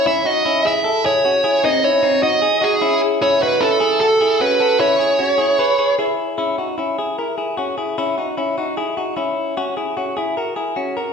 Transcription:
<<
  \new Staff \with { instrumentName = "Lead electric guitar" } { \time 4/4 \key cis \minor \tempo 4 = 151 e''8 dis''4 e''4 cis''4. | dis''8 cis''4 dis''4 gis'4 r8 | cis''8 b'8 a'4 a'4 b'4 | cis''2. r4 |
\key cis \dorian r1 | r1 | r1 | }
  \new Staff \with { instrumentName = "Clean electric guitar" } { \time 4/4 \key cis \minor <cis' e'>8 <dis' fis'>8 <cis' e'>8 <e' gis'>8 <e' a'>8 <e' gis'>8 <cis' fis'>8 <e' gis'>8 | <bis dis'>8 <cis' e'>8 <bis dis'>8 <dis' fis'>8 <dis' gis'>8 <dis' fis'>8 <cis' e'>4 | <cis' e'>8 <dis' fis'>8 <cis' e'>8 <e' gis'>8 <fis' a'>8 <e' gis'>8 <cis' fis'>8 <fis' a'>8 | <cis' e'>8 <e' gis'>8 <cis' fis'>8 <e' gis'>8 <gis' b'>8 <gis' b'>8 <e' gis'>4 |
\key cis \dorian <cis' e'>8 <dis' fis'>8 <cis' e'>8 <e' gis'>8 <e' ais'>8 <e' gis'>8 <cis' fis'>8 <e' gis'>8 | <cis' e'>8 <dis' fis'>8 <cis' e'>8 <dis' fis'>8 <e' gis'>8 <dis' fis'>8 <cis' e'>4 | <cis' fis'>8 <e' gis'>8 <cis' fis'>8 <e' gis'>8 <fis' ais'>8 <e' gis'>8 <cis' fis'>8 <fis' ais'>8 | }
>>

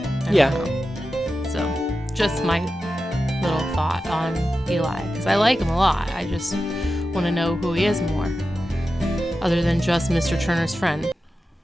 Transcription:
<<
  \new Staff \with { instrumentName = "Steel-string acoustic guitar" } { \time 4/4 \key g \major \tempo 4 = 194 e''8 d''8 c''8 b'8 c''8 e'8 g'8 c''8 | d''8 e''8 fis''8 fis''4 r8 b''8 aes''8 | a''8 g''8 f''8 e''8 f''8 g''8 a''8 b''8 | a''8 g''8 f''8 e''8 f''8 a'8 c''8 f''8 |
e''8 d''8 cis''8 b'8 cis''8 e'8 a'8 cis''8 | b'8 a'8 g'8 g'2~ g'16 r16 | r8 b'8 a'8 fis'8 g'8 fis'8 d'8 e'8 | g'8 b'8 d''8 c''8 b'8 c''8 d''8 ees''8 |
e''8 d''8 c''8 b'8 c''8 e'8 g'8 c''8 | }
  \new Staff \with { instrumentName = "Steel-string acoustic guitar" } { \time 4/4 \key g \major << { r4 <e g c' e'>4 r2 | r4 <d a d' fis'>8 <d' fis'>8 r4 <d a d' fis'>4 | r4 <f a c' f'>4 r4 <f a c' f'>4 | r4 <f a c' f'>8 <c' f'>8 r2 |
r4 <e a cis' e'>8 <cis' e'>8 r2 | r4 <g b d' g'>4 r4 <g b d' g'>8 <d' g'>8 | r4 <g b d' g'>4 r2 | r4 <e g b e'>8 <b e'>8 r2 |
r4 <e g c' e'>8 <c' e'>8 r2 | } \\ { c2 b,4 c4 | d2 a,2 | f,2 c2 | f,2 f,4 g,4 |
a,2 b,4 a,4 | g,2 d2 | g,2 g,4 fis,4 | e,2 a,4 b,4 |
c2 b,4 c4 | } >> }
  \new Staff \with { instrumentName = "Upright bass" } { \clef bass \time 4/4 \key g \major c,2 g,,2 | d,2 a,,2 | f,2 c,2 | f,4 d,4 c,4 b,,4 |
a,,2 e,,2 | g,,2 d,2 | g,,4 a,,4 g,,4 fis,,4 | e,,2 a,,4 b,,4 |
c,2 g,,2 | }
>>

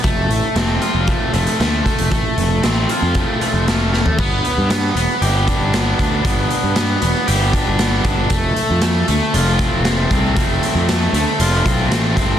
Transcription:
<<
  \new Staff \with { instrumentName = "Overdriven electric guitar" } { \time 4/4 \key g \mixolydian \tempo 4 = 116 a4 c'8 f'8 a8 a8 a8 a8 | a4 c'8 f'8 a8 a8 a8 a8 | b4 b8 b8 g'8 d'8 b8 d'8 | b4 b8 b8 g'8 d'8 b8 d'8 |
a4 a8 a8 f'8 c'8 a8 c'8 | a4 a8 a8 f'8 c'8 a8 c'8 | }
  \new Staff \with { instrumentName = "Picked electric bass" } { \clef bass \time 4/4 \key g \mixolydian f,,8 a,,16 r16 f,,8 r16 f,,8 r16 f,,16 r16 d,8 r16 f,,16 | a,,16 r16 f,,8 a,,8 r16 f,8 r8 f,,4~ f,,16 | g,,8 r16 g,8. e,,16 r16 g,,8. g,,8. d,8 | g,,8 r16 g,8. e,,16 r16 g,,8. g,,8. g,,8 |
f,,8 r16 f,8. d,16 r16 f,,8. f,,8. c,8 | f,,8 r16 f,8. d,16 r16 f,,8 b,,8 a,,8 g,,8 | }
  \new DrumStaff \with { instrumentName = "Drums" } \drummode { \time 4/4 <hh bd>8 hh8 <hh sn>8 hh8 <hh bd>8 hh16 hh16 <hh sn>8 <hh bd>16 hh16 | <hh bd>8 hh8 <hh sn>8 hh8 <hh bd>8 hh8 <hh sn>8 sn16 tomfh16 | <cymc bd>8 hh8 <hh sn>8 hh8 hh8 <hh bd>8 <hh sn>8 <hh bd>8 | <hh bd>8 hh8 <hh sn>8 hh8 hh8 <hh bd>8 <hh sn>8 <hh bd>8 |
<hh bd>8 hh8 <hh sn>8 hh8 hh8 <hh bd sn>8 <hh sn>8 <hh bd>8 | <hh bd>8 hh8 <hh sn>8 hh8 hh8 <hh bd>8 <hh sn>8 <hh bd>8 | }
>>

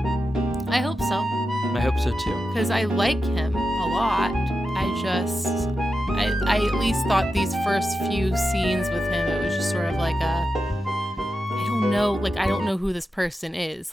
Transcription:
<<
  \new Staff \with { instrumentName = "Flute" } { \time 4/4 \key f \minor \tempo 4 = 188 bes''8 r2 r8 bes''4~ | bes''8 ces'''4 aes''4 ces'''4. | r2. bes''4~ | bes''8 c'''4 aes''4 c'''4. |
r2 aes''8 c'''8 ees'''8 g'''8 | f'''8 ees'''8 c'''8 a''8 bes''8 e''8 bes''8 g''8~ | g''4. r8 f''4 ees''8 d''8~ | d''2. g''8 bes''8~ |
bes''4. r8 c'''4 c'''8 des'''8~ | des'''2 r4 des'''8 bes''8 | }
  \new Staff \with { instrumentName = "Upright piano" } { \time 4/4 \key f \minor <bes c' ees' g'>8 r8 <bes c' ees' g'>8 r8 <bes c' ees' bes'>8 r8 <bes c' ees' g'>8 r8 | <bes ces' ees' ges'>8 r8 <bes ces' ees' f'>8 r8 <ces' d' f' aes'>8 r8 <ces' d' f' aes'>8 r8 | <bes des' f' aes'>8 r8 <bes des' f' aes'>8 r8 <bes des' f' aes'>8 r8 <bes des' f' aes'>8 r8 | <bes des' f' g'>8 r8 <bes des' f' g'>8 r8 <bes dis' e' gis'>8 r8 <bes dis' e' gis'>8 r8 |
<bes ees' g' aes'>8 r8 <bes ees' g' aes'>8 r8 <bes ees' g' bes'>8 r8 <bes ees' g' aes'>8 r8 | <bes des' f' g'>8 r8 <bes des' f' g'>8 r8 <bes des' e' g'>8 r8 <bes des' e' bes'>8 r8 | <bes ees' g' aes'>8 r8 <bes ees' g' aes'>8 r8 <bes ees' g' bes'>8 r8 <bes ees' g' bes'>8 r8 | <b d' f' aes'>8 r8 <b d' f' aes'>8 r8 <b d' f' aes'>8 r8 <b d' f' g'>8 r8 |
<c' ees' g' bes'>8 r8 <c' ees' g' c''>8 r8 <c' ees' g' bes'>8 r8 <c' ees' g' bes'>8 r8 | <ces' ees' ges' bes'>8 r8 <ces' ees' ges' ces''>8 r8 <ces' d' f' aes'>8 r8 <ces' d' f' ces''>8 r8 | }
  \new Staff \with { instrumentName = "Upright bass" } { \clef bass \time 4/4 \key f \minor c,4. g,4. aes,4~ | aes,4. des,4 f,8 ges,4~ | ges,4. des,4. g,,4~ | g,,4. c,4. f,4~ |
f,4. c,4. g,,4~ | g,,4. c,4 e,8 f,4~ | f,4. c,4. g,,4~ | g,,4. g,4. c,4~ |
c,4. g,4. aes,4~ | aes,4. des,4 f,8 ges,4 | }
>>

